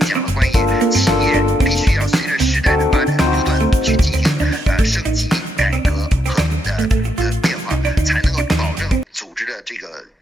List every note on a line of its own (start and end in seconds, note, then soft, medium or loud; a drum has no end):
0.01 snare loud
0.01 clap medium
0.01 shaker medium
0.14 0.23 C4 medium
0.14 shaker medium
0.28 0.46 F#1 medium
0.28 muted clean electric guitar stroke soft
0.28 closed hi-hat medium
0.28 shaker medium
0.42 0.50 C4 medium
0.42 kick loud
0.42 closed hi-hat medium
0.42 shaker medium
0.54 0.73 G1 loud
0.54 0.92 A#3 medium
0.54 0.92 D4 medium
0.54 0.92 F4 medium
0.54 0.93 A4 medium
0.54 kick loud
0.54 closed hi-hat loud
0.54 shaker medium
0.67 muted clean electric guitar stroke soft
0.67 closed hi-hat soft
0.67 shaker medium
0.80 0.90 A#3 medium
0.80 closed hi-hat medium
0.80 shaker medium
0.94 1.03 G2 medium
0.94 1.03 C4 medium
0.94 closed hi-hat medium
0.94 shaker soft
1.07 1.26 G1 loud
1.07 1.82 A#3 medium
1.07 1.82 D4 medium
1.07 1.82 F4 medium
1.07 1.83 A4 loud
1.07 snare loud
1.07 clap loud
1.07 shaker medium
1.22 shaker medium
1.33 1.52 G1 loud
1.33 1.43 D4 medium
1.33 closed hi-hat medium
1.33 shaker soft
1.48 closed hi-hat soft
1.48 shaker soft
1.60 1.79 F1 loud
1.60 1.69 C4 medium
1.60 kick loud
1.60 closed hi-hat loud
1.60 shaker medium
1.75 closed hi-hat soft
1.75 shaker medium
1.87 2.06 G1 loud
1.87 muted clean electric guitar stroke soft
1.87 kick loud
1.87 closed hi-hat medium
1.87 shaker medium
2.00 2.09 D4 medium
2.00 closed hi-hat medium
2.00 shaker medium
2.14 snare loud
2.14 clap medium
2.14 shaker medium
2.27 closed hi-hat soft
2.27 shaker medium
2.40 2.59 C#2 medium
2.40 2.49 C4 medium
2.40 closed hi-hat medium
2.40 shaker medium
2.54 closed hi-hat medium
2.54 shaker medium
2.66 2.85 D2 loud
2.66 3.04 C4 medium
2.66 2.75 D4 loud
2.66 3.04 D#4 medium
2.66 3.05 F#4 medium
2.66 3.05 A4 medium
2.66 kick loud
2.66 closed hi-hat loud
2.66 shaker medium
2.80 muted clean electric guitar stroke soft
2.80 closed hi-hat soft
2.80 shaker medium
2.93 3.02 D4 medium
2.93 kick medium
2.93 closed hi-hat medium
2.93 shaker medium
3.07 3.16 D3 loud
3.07 closed hi-hat medium
3.07 shaker medium
3.19 3.38 D2 loud
3.19 3.94 C4 medium
3.19 3.29 C4 medium
3.19 3.95 D#4 medium
3.19 3.26 F4 medium
3.19 3.95 C5 loud
3.19 snare loud
3.19 clap loud
3.19 shaker medium
3.26 3.98 F#4 medium
3.34 muted clean electric guitar stroke soft
3.34 closed hi-hat soft
3.34 shaker medium
3.46 3.65 D2 medium
3.46 open hi-hat medium
3.46 shaker medium
3.60 3.68 A3 medium
3.60 closed hi-hat soft
3.60 shaker soft
3.73 kick loud
3.73 closed hi-hat medium
3.73 shaker medium
3.87 3.96 C2 loud
3.87 3.95 A3 medium
3.87 shaker medium
3.99 4.09 D2 medium
3.99 muted clean electric guitar stroke soft
3.99 kick medium
3.99 closed hi-hat medium
3.99 shaker medium
4.13 4.22 D2 medium
4.13 4.22 C4 medium
4.13 closed hi-hat medium
4.13 shaker medium
4.26 4.36 D3 loud
4.26 snare loud
4.26 clap loud
4.26 shaker medium
4.39 4.49 D2 medium
4.39 4.48 D4 medium
4.39 shaker medium
4.52 muted clean electric guitar stroke soft
4.52 open hi-hat medium
4.52 shaker medium
4.66 4.75 G#1 medium
4.66 4.75 D4 medium
4.66 kick medium
4.66 closed hi-hat medium
4.66 shaker medium
4.78 4.97 A1 medium
4.78 4.88 A3 medium
4.78 kick loud
4.78 closed hi-hat medium
4.78 shaker medium
4.92 muted clean electric guitar stroke soft
4.92 shaker medium
5.05 5.24 A1 loud
5.05 5.14 D#4 medium
5.05 closed hi-hat medium
5.05 shaker medium
5.19 closed hi-hat medium
5.19 shaker soft
5.31 muted clean electric guitar stroke soft
5.31 snare loud
5.31 clap medium
5.31 shaker medium
5.46 closed hi-hat soft
5.46 shaker soft
5.58 5.77 C2 medium
5.58 5.68 D4 medium
5.58 closed hi-hat medium
5.58 shaker soft
5.73 5.81 C4 medium
5.73 closed hi-hat soft
5.73 shaker soft
5.85 6.04 D2 medium
5.85 5.94 D4 medium
5.85 kick loud
5.85 closed hi-hat medium
5.85 shaker medium
6.00 shaker soft
6.11 6.30 C2 medium
6.11 muted clean electric guitar stroke soft
6.11 kick medium
6.11 closed hi-hat medium
6.25 6.34 C4 medium
6.25 closed hi-hat medium
6.25 shaker medium
6.38 6.57 D#2 medium
6.38 6.47 D4 medium
6.38 snare loud
6.38 clap medium
6.38 shaker medium
6.51 muted clean electric guitar stroke soft
6.51 shaker medium
6.64 6.83 G#1 medium
6.64 closed hi-hat medium
6.64 shaker soft
6.78 6.87 A3 medium
6.78 closed hi-hat medium
6.78 shaker soft
6.90 7.10 A1 loud
6.90 7.00 A3 medium
6.90 kick loud
6.90 closed hi-hat medium
6.90 shaker medium
7.04 muted clean electric guitar stroke soft
7.04 closed hi-hat soft
7.04 shaker medium
7.17 7.36 A1 loud
7.17 7.27 F4 medium
7.17 closed hi-hat medium
7.17 shaker soft
7.31 closed hi-hat medium
7.31 shaker soft
7.44 muted clean electric guitar stroke soft
7.44 snare loud
7.44 clap medium
7.44 shaker medium
7.59 closed hi-hat soft
7.59 shaker soft
7.70 7.90 C2 medium
7.70 7.80 D#4 medium
7.70 closed hi-hat medium
7.70 shaker soft
7.85 7.93 D4 medium
7.85 closed hi-hat soft
7.85 shaker soft
7.97 8.16 D2 medium
7.97 8.06 D#4 medium
7.97 kick loud
7.97 closed hi-hat medium
7.97 shaker medium
8.12 shaker soft
8.24 8.43 C2 medium
8.24 muted clean electric guitar stroke soft
8.24 kick medium
8.24 closed hi-hat medium
8.38 8.46 D4 medium
8.38 closed hi-hat medium
8.38 shaker medium
8.50 8.69 D#2 medium
8.50 8.60 D#4 medium
8.50 snare loud
8.50 clap medium
8.50 shaker medium
8.64 shaker soft
8.77 8.96 F#1 medium
8.77 muted clean electric guitar stroke soft
8.77 closed hi-hat medium
8.77 shaker medium
8.91 8.99 C4 medium
8.91 kick medium
8.91 closed hi-hat medium
8.91 shaker soft